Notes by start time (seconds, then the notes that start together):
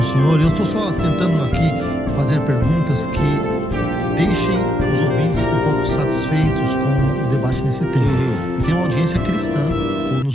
Already playing: C2 F3 C4 F4 D5
0.16 A3 C4 F4 C5, snare
0.30 snare
0.43 G2 G3 A#3 E4 E5, concert bass drum, snare
0.70 A#3 E4 D5
0.97 G2 E4 E5, concert bass drum, snare
1.26 A#3 E4
1.51 F2 A3 C4 D4 F5, concert bass drum, snare
1.79 A3 C4 A4 D5, snare
2.06 C2 C5, concert bass drum, snare
2.33 A3 C4 A4, snare
2.48 snare
2.60 F2 C4 C5, concert bass drum, snare
2.90 A3 C4 A4
3.15 C2 F4 A4, concert bass drum, snare
3.43 A3 C4 A4
3.71 A#1 G3 A#3 D4 G4, concert bass drum, snare, crash
3.98 snare
4.25 A#1 C5, concert bass drum, snare
4.52 A#4, snare
4.66 snare
4.80 A#1 A#3 D4 G4 D5, concert bass drum, snare
5.08 C5
5.34 A#1 A#3 D4 E4 G4 A#4, concert bass drum, snare
5.63 D4
5.87 C2 E3 G3 C4 E4 G4, concert bass drum, snare
6.16 snare
6.43 C2 C4, concert bass drum, snare
6.71 snare
6.84 snare
6.98 C2 F4, concert bass drum, snare
7.26 E4
7.52 C2 G4, concert bass drum, snare
7.80 F4 A#4
8.06 F2 F3 C4 A4, concert bass drum, snare, crash
8.34 F3 C4 F4, snare
8.61 C2 F4 D5, concert bass drum, snare
8.88 F3 C4 F4 C5, snare
9.02 snare
9.15 G2 E3 A#3 E4 E5, concert bass drum, snare
9.42 A#3 E4 D5
9.69 G2 E5, concert bass drum, snare
9.98 A#3 E4